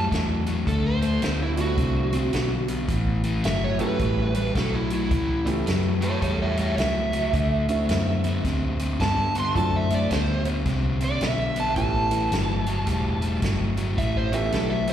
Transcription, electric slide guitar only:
0.68 A4
0.86 C5
1.42 E4
1.61 F#4
3.45 E5
3.64 C#5
3.81 B4
4.37 B4
4.57 A4
4.75 E4
4.94 E4
6.03 A4 C#5
6.22 A4 C#5
6.42 C#5 E5
6.60 C#5 E5
6.79 E5
9.01 A5
9.39 C6
9.57 A5
9.76 E5
9.95 D5
10.14 C5
11.04 D5
11.22 E5
11.60 A5
11.77 A5
13.98 E5
14.17 C5
14.34 E5
14.52 A4
14.70 E5
14.90 C5

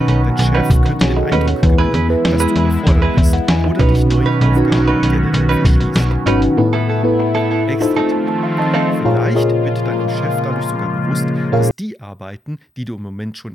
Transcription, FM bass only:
0.08 B1
0.39 B1
0.70 B1
1.01 B1
1.32 D#2
1.63 E2
1.94 E2
2.25 E2
2.56 E2
2.87 E2
3.17 E2
3.49 E2
3.79 B1
4.41 B1
4.72 B1
5.03 B1
5.34 B1
5.65 B1
5.96 B1
6.26 G#1

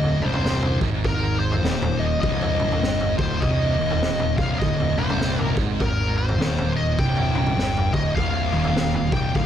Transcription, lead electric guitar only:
Already playing: D#5
0.22 C5
1.05 A#4
1.39 C5
1.52 C5
1.99 D#5
2.21 D#5
3.18 C5
3.37 C5 D#5
4.38 F5
4.59 D#5
4.99 C5
5.41 A#4
5.80 A#4
6.18 C5
6.76 D#5
6.99 G5
7.93 D#5
8.16 F5
9.12 G5
9.35 F5

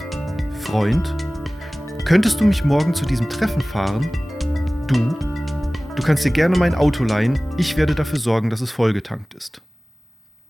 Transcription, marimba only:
0.01 C5
0.12 D4
0.66 D4
0.92 F4
1.88 A4
1.99 F4
2.26 E4
2.42 D5
2.53 F4
3.22 D4
3.49 D5
3.60 F4
4.02 C4
4.14 D4
4.29 C5
4.41 D4
4.94 D4
5.21 F4
6.17 A4
6.28 F4
6.55 E4
6.70 D5
6.82 F4
7.51 D4
7.77 D5
7.89 F4

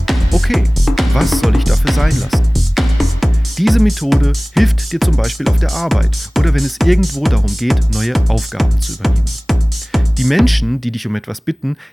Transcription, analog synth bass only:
0.20 F1
0.31 F1
0.76 F1
1.21 F1
1.66 F1
1.99 F1
2.11 F1
2.55 F1
3.00 F1

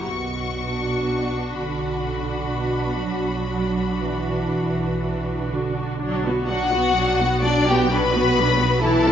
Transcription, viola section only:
0.56 D4 F#4
2.05 D4 F#4
3.52 D4 F#4
5.01 D4 F#4
6.01 F#3 D4
6.25 B3 F#4
6.49 F#3 D4
6.72 B3 F#4
6.96 F#3 D4
7.21 B3 F#4
7.45 F#3 D4
7.69 B3 F#4
7.92 F#3 D4
8.15 B3 F#4
8.38 F#3 D4
8.60 B3 F#4
8.83 E3 E4
9.06 G3 C#4

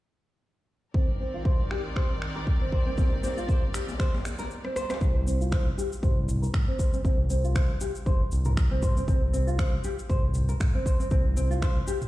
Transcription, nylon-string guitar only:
0.94 C4
1.20 C4
1.34 F4
1.45 C5
1.71 G4
1.96 C5
2.36 A#4
2.61 C4
2.72 C5
2.86 C4
2.98 C4
3.23 C4
3.37 F4
3.49 C5
3.74 G4
4.00 C5
4.39 A#4
4.64 C4
4.76 C5
4.90 C4
5.01 C4
5.27 C4
5.41 F4
5.52 C5
5.78 G4
6.03 C5
6.42 A#4
6.68 C4
6.79 C5
6.93 C4
7.05 C4
7.30 C4
7.44 F4
7.55 C5
7.81 G4
8.06 C5
8.46 A#4
8.71 C4
8.83 C5
8.96 C4
9.08 C4
9.33 C4
9.47 F4
9.58 C5
9.84 G4
10.09 C5
10.49 A#4
10.74 C4
10.86 C5
10.99 C4
11.11 C4
11.37 C4
11.51 F4
11.62 C5
11.87 G4

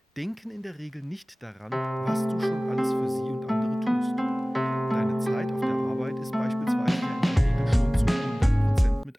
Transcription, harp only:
1.72 C3
2.07 A3
2.42 G4
2.78 C4
3.49 A3
3.86 B3
4.18 C4
4.55 C3
4.90 A3
5.26 G4
5.62 C4
6.33 A3
6.67 B3
7.02 C4
7.36 C#3
7.72 A#3
8.07 G#4
8.42 C#4

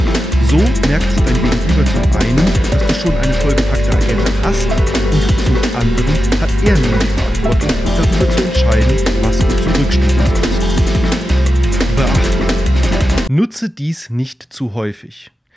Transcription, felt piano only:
0.05 F3 E4 G4 A4
1.16 F3 E4 G4 A4
1.43 F3 E4 G4 A4
1.94 F3 E4 G4 D5
2.11 F3 E4 G4 C5
2.36 F3 E4 G4 D5
2.54 G3 F#4 A4 B4
2.80 G3 F#4 A4 B4
3.91 G3 F#4 A4 B4
4.17 G3 F#4 A4 B4
4.68 G3 F#4 A4 E5
4.76 G3 F#4 A4 B4
5.02 G3 F#4 A4 B4
5.28 G3 F#4 A4 B4
5.54 G3 F#4 A4 B4
6.65 G3 F#4 A4 B4
6.91 G3 F#4 A4 B4
7.43 G3 F#4 A4 E5
7.60 G3 F#4 A4 D5
7.85 F3 E4 G4 D5
8.02 F3 E4 G4 A4
8.28 F3 E4 G4 A4
9.39 F3 E4 G4 A4
9.65 F3 E4 G4 A4
10.17 F3 E4 G4 D5
10.25 F3 E4 G4 A4
10.51 F3 E4 G4 A4
10.76 F3 E4 G4 A4
11.03 F3 E4 G4 A4
12.14 F3 E4 G4 A4
12.40 F3 E4 G4 A4
12.91 F3 E4 G4 D5
13.08 F3 E4 G4 C5

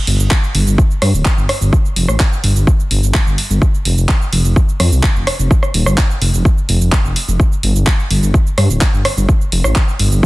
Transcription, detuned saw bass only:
0.07 G1
0.19 G1
0.55 G1
0.67 G1
1.02 G2
1.14 D1
1.38 G1
1.61 G1
1.96 F1
2.08 A1
2.44 G1
2.56 G1
2.91 G1
3.03 G1
3.27 G1
3.50 G1
3.85 F1
3.97 F1
4.33 F1
4.45 F1
4.80 F2
4.92 C2
5.16 F1
5.39 F1
5.74 D#1
5.86 G1
6.22 F1
6.34 F1
6.69 F1
6.81 F1
7.05 F1
7.28 F1
7.63 G1
7.75 G1
8.11 G1
8.23 G1
8.58 G2
8.70 D1
8.93 G1
9.17 G1
9.52 F1
9.64 A1
9.99 G1
10.12 G1

